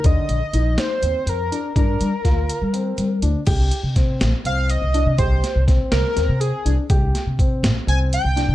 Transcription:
<<
  \new Staff \with { instrumentName = "Analog synth lead" } { \time 7/8 \key c \minor \tempo 4 = 123 ees''4. c''4 bes'4 | bes'2. r8 | r2 f''8 ees''4 | c''4 r8 bes'4 aes'8. r16 |
r2 aes''8 g''4 | }
  \new Staff \with { instrumentName = "Grand piano" } { \time 7/8 \key c \minor d4 ees'4 c'4 d'8 | d'4 f'4 c'4 d'8 | g'4 c'4 c'4 d'8 | g'4 c'4 c'4 d'8 |
g'4 c'4 c'4 d'8 | }
  \new Staff \with { instrumentName = "Upright bass" } { \clef bass \time 7/8 \key c \minor ees,16 r16 bes,,16 r16 bes,,8 r8 ees,16 r16 f,8 r8 | g,8 g16 r16 d,8 r16 g8. g8 d,16 r16 | c,8 r16 c8. bes,,16 r16 c,8. c,8 c16 | c,8 r16 c,8 r16 c,16 r16 ees,16 c8 r16 c,16 r16 |
c,8 r16 c8. bes,,16 r16 c,8. c,8 c16 | }
  \new DrumStaff \with { instrumentName = "Drums" } \drummode { \time 7/8 <hh bd>8 hh8 hh8 <hh sn>8 hh8 hh8 hh8 | <hh bd>8 hh8 <hh bd sn>8 hh8 hh8 hh8 hh8 | <cymc hh bd>8 hh8 <hh bd sn>8 <hh sn>8 hh8 hh8 hh8 | <hh bd>8 <hh sn>8 <hh bd sn>8 <hh sn>8 <hh sn>8 hh8 hh8 |
<hh bd>8 <hh sn>8 <hh bd>8 <hh sn>8 hh8 hh8 <hh sn>8 | }
>>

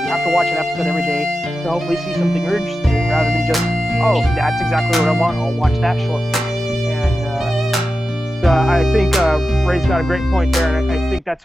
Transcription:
<<
  \new Staff \with { instrumentName = "Violin" } { \time 4/4 \key g \minor \tempo 4 = 86 f''4 f''4 d''8 ees''8 d''4 | f''4 f''4 g''8. f''8. d''8 | d''2~ d''8 ees''8 d''4 | ees''4 ees''4 c''8. d''8. ees''8 | }
  \new Staff \with { instrumentName = "Steel-string acoustic guitar" } { \clef bass \time 4/4 \key g \minor <d a'>8 f'8 f4 d8 f'8 f8 d'8 | <bes, bes'>8 d'8 f8 bes8 bes,8 d'8 f8 bes,8 | <bes, a'>8 g'8 g4 bes,8 g'8 g8 d'8 | <c g'>4 g8 c'8 c4 g8 c'8 | }
  \new Staff \with { instrumentName = "Upright bass" } { \clef bass \time 4/4 \key g \minor r1 | bes,,4. bes,,4 bes,,4 bes,,8~ | bes,,4. bes,,4 bes,,4. | c,4. c,4 c,4. | }
  \new DrumStaff \with { instrumentName = "Drums" } \drummode { \time 4/4 r4 r4 r4 r4 | bd4 hc4 bd4 hc4 | bd4 hc4 bd4 hc4 | bd4 hc4 bd4 hc4 | }
>>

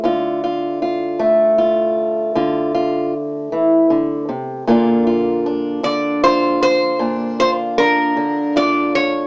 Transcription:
<<
  \new Staff \with { instrumentName = "Resonator guitar played with a steel bar" } { \time 12/8 \key d \minor \tempo 4. = 52 r1. | r4. d''8 c''8 c''4 c''8 bes'4 d''8 cis''8 | }
  \new Staff \with { instrumentName = "Steel-string acoustic guitar" } { \time 12/8 \key d \minor << { f'8 f'8 f'4 f'4 f'8 f'8 r2 | <d bes d' f'>8 f'8 d'4 f'4 d'8 f'8 d'4 f'4 | } \\ { d4. a4. d4. e8 d8 c8 | bes,4. d4. bes,4. d4. | } >> }
>>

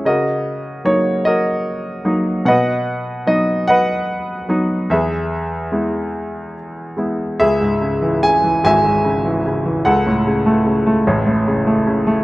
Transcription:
<<
  \new Staff \with { instrumentName = "Grand piano" } { \time 6/8 \key e \major \tempo 4. = 49 << { dis''4 cis''8 dis''4 r8 | fis''4 dis''8 fis''4. | e''2~ e''8 r8 | \key cis \minor e''4 gis''8 gis''4. |
fis''4. r4. | } \\ { <fis' ais'>4. <fis' ais'>4. | <b' dis''>4. <b' dis''>4. | <gis' b'>2~ <gis' b'>8 r8 | gis'4. e''4. |
a'4. r4. | } >> }
  \new Staff \with { instrumentName = "Grand piano" } { \clef bass \time 6/8 \key e \major cis4 <fis ais dis'>4 r8 <fis ais dis'>8 | b,4 <fis b dis'>4 r8 <fis b dis'>8 | e,4 <gis b e'>4 r8 <gis b e'>8 | \key cis \minor cis,16 gis,16 cis16 e16 cis16 e16 <gis,, gis,>16 gis,16 cis16 e16 cis16 e16 |
cis,16 a,16 cis16 a16 cis16 a16 <a,, a,>16 a,16 cis16 a16 cis16 a16 | }
>>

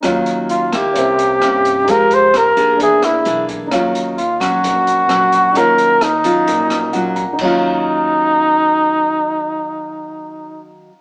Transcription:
<<
  \new Staff \with { instrumentName = "Grand piano" } { \time 4/4 \key ees \minor \tempo 4 = 131 << { r1 | r1 | r1 | r2. ges''8 bes''8 |
r1 | r1 | } \\ { <ees' des'' f''>2 <des' bes' c'' e''>2 | <ees' g' f''>2 <d' gis' ais' e''>2 | <ees' des'' f''>1 | <ees' des'' f''>1 |
<ees' des'' f''>1~ | <ees' des'' f''>1 | } >> }
  \new Staff \with { instrumentName = "Flugelhorn" } { \time 4/4 \key ees \minor r4 f'8 g'2~ g'8 | bes'8 c''8 bes'4 gis'8 e'4 r8 | r4 f'8 ges'2~ ges'8 | bes'4 ees'2~ ees'8 r8 |
ees'1~ | ees'1 | }
  \new Staff \with { instrumentName = "Nylon-string guitar" } { \time 4/4 \key ees \minor << { <ges des' f'>4. <bes fes'>4. <bes des' e'>4 | <aes ees' g'>4 r8 <bes d' aes'>4. <ais d' gis'>4 | <ges des' f'>4 r8 <ges des'>4. <ges des'>4 | <ges des' f'>4 r8 <ges des' f'>4. <ges des' f'>8 r8 |
<ees ges des' f'>1~ | <ees ges des' f'>1 | } \\ { ees2 c2 | f2 e2 | ees2 bes,2 | ees2 bes,2 |
r1 | r1 | } >> }
  \new Staff \with { instrumentName = "Upright bass" } { \clef bass \time 4/4 \key ees \minor ees,4. des,8 c,4 g,4 | f,4. f,8 e,4 b,,4 | ees,4. bes,,8 bes,,4 bes,,4 | ees,4. bes,,8 bes,,4 bes,,4 |
ees,1~ | ees,1 | }
  \new DrumStaff \with { instrumentName = "Drums" } \drummode { \time 4/4 <hh bd ss>8 hh8 hh8 <hh bd ss>8 <hh bd>8 hh8 <hh ss>8 hh8 | <hh bd>8 hh8 <hh ss>8 hh8 <hh bd>8 <hh ss>8 hh8 <hh bd>8 | <hh bd ss>8 hh8 hh8 <hh bd ss>8 <hh bd>8 hh8 <hh ss>8 hh8 | <hh bd>8 hh8 <hh ss>8 hh8 <hh bd>8 <hh ss>8 hh8 <hh bd>8 |
<cymc bd>4 r4 r4 r4 | r4 r4 r4 r4 | }
>>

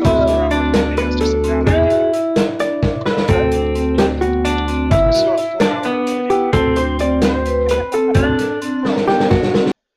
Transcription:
<<
  \new Staff \with { instrumentName = "Hollow-body jazz guitar" } { \time 7/8 \key d \mixolydian \tempo 4 = 130 c'8 r4. b'8 a'4 | gis'4 r4 d''4 b'8 | a'4. g'8 fis'4 r8 | r2. g'8 |
a'8 c''8 d''8 c''4 b'8 a'8~ | a'4 r4 g'8 fis'4 | }
  \new Staff \with { instrumentName = "Clean electric guitar" } { \time 7/8 \key d \mixolydian e'4 d'2~ d'8 | e'2. r8 | c'2~ c'8 d'4 | e'4. d'8 b4. |
c'2.~ c'8 | d'2. r8 | }
  \new Staff \with { instrumentName = "Vibraphone" } { \time 7/8 \key d \mixolydian c'8 d'8 c'4 b4 c'8 | e'8 fis'8 e'4 d'4 e'8 | c'8 d'8 c'4 b4 c'8 | e'8 fis'8 e'4 d'4 e'8 |
c'8 d'8 c'4 b'4 c'8 | c'8 d'8 c'4 b4 c'8 | }
  \new Staff \with { instrumentName = "Analog synth bass" } { \clef bass \time 7/8 \key d \mixolydian d,2.~ d,8 | e,8 r2. | d,2.~ d,8 | g,,8 r2. |
d,2.~ d,8 | d,8 r2. | }
  \new DrumStaff \with { instrumentName = "Drums" } \drummode { \time 7/8 <hh bd>8 <hh sn>8 hh8 <hh sn>8 <hh sn>8 hh8 hh8 | <hh bd>8 hh8 hh8 <hh sn>8 <hh sn>8 <bd sn>8 sn16 sn16 | <hh bd>8 hh8 hh8 <hh sn>8 hh8 hh8 hh8 | <hh bd>8 <hh sn>8 hh8 <hh sn>8 hh8 hh8 hh8 |
<hh bd>8 hh8 hh8 <hh sn>8 hh8 <hh sn>8 hh8 | <hh bd>8 <hh sn>8 hh8 sn16 sn16 sn16 sn16 <bd sn>16 sn16 sn16 sn16 | }
>>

